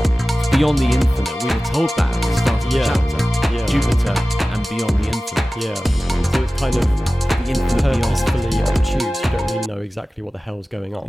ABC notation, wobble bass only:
X:1
M:4/4
L:1/16
Q:"Swing 16ths" 1/4=124
K:Bbmix
V:1 name="Wobble bass" clef=bass
B,,, z4 z C,,4 z6 | B,,,3 z4 D,,3 z4 B,,,2- | B,,, z6 z D,,2 z6 | F,,,3 z4 A,,,3 z4 F,,,2- |
F,,, z4 z G,,,4 z6 |]